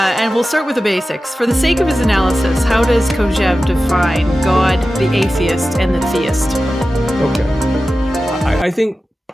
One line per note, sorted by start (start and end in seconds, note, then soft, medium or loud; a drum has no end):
0.00 0.43 F2 medium
0.00 0.43 C3 medium
0.00 0.25 C4 medium
0.00 0.43 D#4 medium
0.00 0.43 A4 medium
0.04 0.08 C5 medium
0.17 0.23 A5 medium
0.17 closed hi-hat medium
0.30 0.41 C4 medium
0.30 0.34 A4 loud
0.44 0.54 A#3 medium
0.57 0.68 C4 medium
0.71 0.92 D#4 medium
0.97 1.08 D#4 medium
1.11 1.21 D4 medium
1.24 1.35 C4 medium
1.38 1.48 C4 medium
1.50 3.63 C2 loud
1.50 3.61 C3 medium
1.50 3.61 G3 medium
1.50 3.61 A#3 medium
1.50 1.72 C4 medium
1.50 3.61 D#4 medium
1.50 1.58 A#4 medium
1.50 kick loud
1.50 closed hi-hat soft
1.77 1.88 F4 medium
1.77 1.82 C5 medium
1.77 closed hi-hat medium
1.91 2.01 D#4 medium
1.91 1.94 C5 medium
1.91 closed hi-hat soft
2.04 2.14 D#4 medium
2.04 2.09 A#5 loud
2.04 kick loud
2.04 closed hi-hat soft
2.17 2.38 C4 medium
2.17 2.20 A#4 medium
2.30 2.38 A#4 medium
2.30 closed hi-hat medium
2.44 2.54 C4 medium
2.57 2.68 A#3 medium
2.57 2.62 C5 medium
2.57 kick loud
2.57 closed hi-hat soft
2.70 2.81 A#3 medium
2.70 2.73 C5 medium
2.70 closed hi-hat soft
2.83 3.05 C4 medium
2.83 2.88 A#5 loud
2.83 closed hi-hat medium
2.96 3.00 A#4 loud
3.10 3.20 D4 medium
3.10 3.18 A#4 medium
3.10 finger snap medium
3.10 kick loud
3.10 closed hi-hat soft
3.23 3.33 D#4 medium
3.36 3.47 C4 medium
3.36 3.41 C5 medium
3.36 closed hi-hat medium
3.49 3.60 D4 medium
3.49 3.53 C5 medium
3.62 4.12 D2 loud
3.62 5.73 D3 medium
3.62 5.74 A3 medium
3.62 3.84 C4 medium
3.62 5.73 C4 medium
3.62 5.73 F4 medium
3.62 3.68 A5 loud
3.62 kick loud
3.62 closed hi-hat soft
3.76 3.79 A4 loud
3.89 4.00 F4 medium
3.89 3.97 A4 medium
3.89 closed hi-hat medium
4.03 4.13 D4 medium
4.03 closed hi-hat soft
4.15 4.92 D2 loud
4.15 4.26 D4 medium
4.15 4.21 C5 medium
4.15 kick loud
4.15 closed hi-hat soft
4.29 4.50 C4 medium
4.29 4.32 C5 medium
4.42 4.48 A5 loud
4.42 closed hi-hat medium
4.55 4.66 C4 medium
4.55 4.59 A4 loud
4.68 4.80 A#3 medium
4.68 4.77 A4 medium
4.68 kick loud
4.68 closed hi-hat soft
4.82 4.93 A#3 medium
4.82 closed hi-hat soft
4.95 5.36 A1 medium
4.95 5.17 C4 medium
4.95 5.00 C5 medium
4.95 closed hi-hat medium
5.09 5.12 C5 medium
5.22 5.33 D4 medium
5.22 5.27 A5 loud
5.22 finger snap medium
5.22 kick loud
5.22 closed hi-hat soft
5.35 5.71 F2 medium
5.35 5.46 D#4 medium
5.35 5.38 A4 loud
5.48 5.59 C4 medium
5.48 5.56 A4 medium
5.48 closed hi-hat medium
5.62 5.73 D4 medium
5.74 6.25 C2 medium
5.74 7.85 C3 medium
5.74 7.85 G3 medium
5.74 7.85 A#3 medium
5.74 5.96 C4 medium
5.74 8.62 D#4 medium
5.74 5.80 C5 medium
5.74 kick loud
5.74 closed hi-hat soft
5.88 5.91 C5 medium
6.01 6.12 F4 medium
6.01 6.07 A#5 loud
6.01 closed hi-hat medium
6.15 6.26 D#4 medium
6.15 6.18 A#4 loud
6.15 closed hi-hat soft
6.28 6.78 C2 medium
6.28 6.39 D#4 medium
6.28 6.36 A#4 medium
6.28 kick loud
6.28 closed hi-hat soft
6.41 6.62 C4 medium
6.55 6.60 C5 medium
6.55 closed hi-hat medium
6.68 6.79 C4 medium
6.68 6.71 C5 medium
6.81 7.03 A#1 medium
6.81 6.92 A#3 medium
6.81 6.86 A#5 loud
6.81 kick loud
6.81 closed hi-hat soft
6.95 7.05 A#3 medium
6.95 6.98 A#4 loud
6.95 closed hi-hat soft
7.08 7.84 C2 loud
7.08 7.29 C4 medium
7.08 7.16 A#4 medium
7.08 closed hi-hat medium
7.34 7.45 D4 medium
7.34 7.40 C5 medium
7.34 finger snap medium
7.34 kick loud
7.34 closed hi-hat soft
7.47 7.58 D#4 medium
7.47 7.51 C5 medium
7.61 7.71 C4 medium
7.61 7.66 A#5 loud
7.61 closed hi-hat medium
7.74 7.85 D4 medium
7.74 7.77 A#4 loud
7.87 8.62 F3 medium
7.87 8.62 C4 medium
7.87 8.09 C4 loud
7.87 7.95 A4 medium
7.87 8.62 A4 medium
7.87 kick loud
7.87 closed hi-hat soft
8.14 8.25 F4 medium
8.14 8.19 C5 medium
8.14 closed hi-hat medium
8.27 8.38 D#4 medium
8.27 8.31 C5 medium
8.27 closed hi-hat soft
8.41 8.62 F2 loud
8.41 8.51 D#4 medium
8.41 8.46 A5 loud
8.41 kick loud
8.41 closed hi-hat soft
8.54 8.62 C4 medium
8.54 8.57 A4 loud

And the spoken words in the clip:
and we'll start with the basics. For the sake of his analysis, how does Kojève define God, the atheist, and the theist? Okay, I, I think